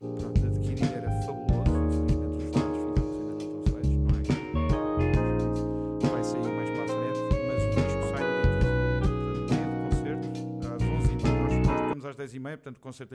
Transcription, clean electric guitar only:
4.29 4.53 F#4 medium
4.29 4.53 A#4 medium
4.55 4.71 A#4 medium
4.55 4.71 C#5 medium
4.73 4.97 D#5 medium
4.99 5.40 F4 medium
4.99 5.39 G#4 medium
10.81 11.22 F#4 medium
10.81 11.22 A#4 medium
11.25 11.49 F4 medium
11.25 11.49 G#4 medium
11.51 11.67 F#4 medium
11.51 11.66 A4 medium
11.67 11.92 G#4 medium
11.67 11.92 B4 medium

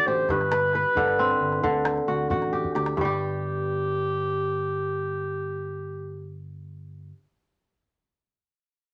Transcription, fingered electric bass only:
0.07 0.25 A1 medium
0.28 0.83 G1 loud
0.95 1.32 G2 medium
1.40 1.59 G1 medium
1.63 1.99 D2 medium
2.07 2.26 D2 medium
2.30 2.66 A1 medium
2.75 2.93 D2 medium
2.96 7.11 G1 medium

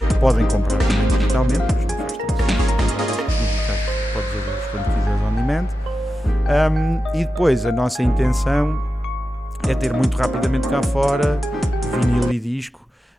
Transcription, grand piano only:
0.09 0.27 G#3 medium
0.09 0.27 A#3 medium
0.09 0.27 C4 medium
0.09 0.28 D#4 medium
0.09 0.28 G4 medium
0.40 0.50 G#3 medium
0.40 0.51 A#3 medium
0.40 0.51 C4 medium
0.40 0.51 D#4 medium
0.40 0.51 G4 loud
0.69 0.87 G#3 medium
0.69 0.87 A#3 medium
0.69 0.87 C4 medium
0.69 0.87 D#4 medium
0.69 0.88 G4 medium
0.89 1.17 G#3 loud
0.89 1.17 A#3 medium
0.89 1.18 C4 medium
0.89 1.18 D#4 medium
0.89 1.18 G4 loud
1.19 1.30 G#3 medium
1.19 1.30 A#3 medium
1.19 1.30 C4 medium
1.19 1.30 D#4 medium
1.19 1.31 G4 medium
1.48 1.66 G#3 medium
1.48 1.67 A#3 medium
1.48 1.67 C4 medium
1.48 1.67 D#4 medium
1.48 1.68 G4 medium
1.69 1.86 G#3 medium
1.69 1.86 A#3 medium
1.69 1.86 C#4 medium
1.69 1.87 D#4 medium
1.69 1.87 F4 medium
1.98 2.09 G#3 medium
1.98 2.09 A#3 medium
1.98 2.10 C#4 medium
1.98 2.10 D#4 medium
1.98 2.10 F4 loud
2.28 2.45 G#3 medium
2.28 2.46 A#3 medium
2.28 2.46 C#4 medium
2.28 2.46 D#4 medium
2.28 2.46 F4 medium
2.48 2.76 G#3 loud
2.48 2.76 A#3 medium
2.48 2.76 C#4 medium
2.48 2.77 D#4 medium
2.48 2.77 F4 loud
2.78 2.89 G#3 medium
2.78 2.89 A#3 medium
2.78 2.89 C#4 medium
2.78 2.89 D#4 medium
2.78 2.90 F4 medium
3.07 3.25 G#3 medium
3.07 3.26 A#3 medium
3.07 3.26 C#4 medium
3.07 3.26 D#4 medium
3.07 3.26 F4 medium
3.26 4.84 G3 medium
3.26 4.84 A#3 medium
3.26 4.85 C#4 medium
3.26 4.85 D#4 medium
3.30 4.86 F4 medium
4.85 6.23 F3 medium
4.85 6.23 G#3 medium
4.85 6.24 C4 medium
4.85 6.24 D#4 medium
4.89 6.25 G4 medium
6.24 8.02 G#3 medium
6.24 8.02 A#3 medium
6.24 8.03 C4 medium
6.24 8.03 D#4 medium
6.28 8.04 G4 medium
8.03 9.61 G#3 medium
8.03 9.61 A#3 medium
8.03 9.62 C#4 medium
8.03 9.62 D#4 medium
8.03 9.63 F4 medium
9.63 9.80 G3 medium
9.63 9.81 A#3 medium
9.63 9.81 C#4 medium
9.63 9.81 D#4 medium
9.63 9.82 F4 medium
9.93 10.04 G3 medium
9.93 10.04 A#3 medium
9.93 10.04 C#4 medium
9.93 10.05 D#4 medium
9.93 10.05 F4 medium
10.22 10.40 G3 medium
10.22 10.40 A#3 medium
10.22 10.41 C#4 medium
10.22 10.41 D#4 medium
10.22 10.41 F4 medium
10.42 10.71 G3 loud
10.42 10.71 A#3 medium
10.42 10.71 C#4 medium
10.42 10.71 D#4 medium
10.42 10.72 F4 loud
10.73 10.83 G3 medium
10.73 10.84 A#3 medium
10.73 10.84 C#4 medium
10.73 10.84 D#4 medium
10.73 10.84 F4 medium
11.02 11.20 G3 medium
11.02 11.20 A#3 medium
11.02 11.21 C#4 medium
11.02 11.21 D#4 medium
11.02 11.21 F4 medium
11.22 11.39 F3 medium
11.22 11.40 G#3 medium
11.22 11.40 C4 medium
11.22 11.40 D#4 medium
11.22 11.41 G4 medium
11.52 11.63 F3 medium
11.52 11.63 G#3 medium
11.52 11.63 C4 medium
11.52 11.64 D#4 medium
11.52 11.64 G4 medium
11.82 11.99 F3 medium
11.82 11.99 G#3 medium
11.82 12.00 C4 medium
11.82 12.00 D#4 medium
11.82 12.00 G4 medium
12.01 12.30 F3 loud
12.01 12.30 G#3 medium
12.01 12.30 C4 medium
12.01 12.30 D#4 medium
12.01 12.31 G4 loud

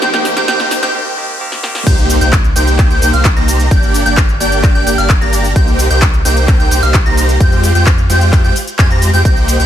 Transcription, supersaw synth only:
0.02 0.34 A#3 loud
0.02 0.34 D#4 medium
0.02 0.34 G4 medium
0.02 0.34 C5 medium
0.02 0.34 G5 loud
0.37 0.46 A#3 loud
0.37 0.46 D#4 medium
0.37 0.46 G4 medium
0.37 0.46 C5 medium
0.37 0.46 G5 loud
0.48 0.80 A#3 loud
0.48 0.80 D#4 medium
0.48 0.80 G4 medium
0.48 0.80 C5 loud
0.48 0.80 G5 loud
0.83 0.92 A#3 loud
0.83 0.92 D#4 medium
0.83 0.92 G4 medium
0.83 0.92 C5 medium
0.83 0.92 G5 loud
1.87 2.18 A#3 loud
1.87 2.18 D#4 loud
1.87 2.18 G4 medium
1.87 2.18 C5 loud
1.87 2.18 G5 loud
2.21 2.35 A#3 loud
2.21 2.35 D#4 medium
2.21 2.35 G4 medium
2.21 2.35 C5 medium
2.21 2.35 G5 loud
2.56 2.88 A#3 loud
2.56 2.88 D#4 medium
2.56 2.88 G4 medium
2.56 2.88 C5 medium
2.56 2.88 G5 loud
2.90 3.00 A#3 medium
2.90 3.00 D#4 medium
2.90 3.00 G4 medium
2.90 3.00 C5 medium
2.90 3.00 G5 loud
3.02 3.12 A#3 loud
3.02 3.12 D#4 medium
3.02 3.12 G4 medium
3.02 3.12 C5 medium
3.02 3.12 G5 loud
3.13 3.27 A#3 medium
3.13 3.27 D#4 medium
3.13 3.27 G4 medium
3.13 3.27 C5 medium
3.13 3.27 F5 medium
3.37 3.68 A#3 medium
3.37 3.68 D#4 medium
3.37 3.68 G4 medium
3.37 3.68 C5 medium
3.37 3.68 A#5 medium
3.71 4.03 A#3 loud
3.71 4.03 D4 loud
3.71 4.03 G4 medium
3.71 4.03 D5 medium
3.71 4.03 G5 loud
4.06 4.20 A#3 loud
4.06 4.20 D4 medium
4.06 4.20 G4 medium
4.06 4.20 D5 medium
4.06 4.20 G5 loud
4.40 4.72 A#3 loud
4.40 4.72 D4 medium
4.40 4.72 G4 medium
4.40 4.72 D5 medium
4.40 4.72 G5 loud
4.75 4.84 A#3 medium
4.75 4.84 D4 medium
4.75 4.84 G4 medium
4.75 4.84 D5 medium
4.75 4.84 G5 loud
4.87 4.96 A#3 loud
4.87 4.96 D4 medium
4.87 4.96 G4 medium
4.87 4.96 D5 medium
4.87 4.96 G5 loud
4.98 5.12 A#3 medium
4.98 5.12 D4 medium
4.98 5.12 G4 medium
4.98 5.12 D5 medium
4.98 5.12 F5 medium
5.21 5.53 A#3 medium
5.21 5.53 D4 medium
5.21 5.53 G4 medium
5.21 5.53 D5 medium
5.21 5.53 A#5 medium
5.56 5.88 A#3 loud
5.56 5.88 D#4 medium
5.56 5.88 G4 loud
5.56 5.88 C5 medium
5.56 5.88 G5 loud
5.91 6.04 A#3 medium
5.91 6.04 D#4 medium
5.91 6.04 G4 medium
5.91 6.04 C5 medium
5.91 6.04 G5 loud
6.25 6.57 A#3 loud
6.25 6.57 D#4 medium
6.25 6.57 G4 medium
6.25 6.57 C5 medium
6.25 6.57 G5 loud
6.60 6.69 A#3 medium
6.60 6.69 D#4 medium
6.60 6.69 G4 medium
6.60 6.69 C5 medium
6.60 6.69 G5 loud
6.71 6.81 A#3 loud
6.71 6.81 D#4 medium
6.71 6.81 G4 medium
6.71 6.81 C5 medium
6.71 6.81 G5 loud
6.83 6.97 A#3 medium
6.83 6.97 D#4 medium
6.83 6.97 G4 medium
6.83 6.97 C5 medium
6.83 6.97 F5 medium
7.06 7.38 A#3 medium
7.06 7.38 D#4 medium
7.06 7.38 G4 medium
7.06 7.38 C5 medium
7.06 7.38 A#5 medium
7.40 7.72 G#3 loud
7.40 7.72 F4 medium
7.40 7.72 G4 medium
7.40 7.72 C5 medium
7.40 7.72 G5 loud
7.75 7.89 G#3 loud
7.75 7.89 F4 medium
7.75 7.89 G4 medium
7.75 7.89 C5 medium
7.75 7.89 G5 loud
8.10 8.42 G#3 loud
8.10 8.42 F4 loud
8.10 8.42 G4 loud
8.10 8.42 C5 loud
8.10 8.42 G5 loud
8.44 8.54 G#3 medium
8.44 8.54 F4 medium
8.44 8.54 G4 medium
8.44 8.54 C5 medium
8.44 8.54 G5 loud
8.79 8.88 G#3 loud
8.79 8.88 F4 medium
8.79 8.88 G4 medium
8.79 8.88 C5 medium
8.79 8.88 G#5 loud
8.91 9.10 G#3 medium
8.91 9.10 F4 medium
8.91 9.10 G4 medium
8.91 9.10 C5 medium
8.91 9.10 A#5 medium
9.14 9.22 G#3 medium
9.14 9.22 F4 medium
9.14 9.22 G4 medium
9.14 9.22 C5 medium
9.14 9.22 G5 loud
9.25 9.57 A#3 loud
9.25 9.57 D#4 loud
9.25 9.57 G4 medium
9.25 9.57 C5 medium
9.25 9.57 G5 loud
9.60 9.65 A#3 medium
9.60 9.65 D#4 medium
9.60 9.65 G4 medium
9.60 9.65 C5 medium
9.60 9.65 G5 loud

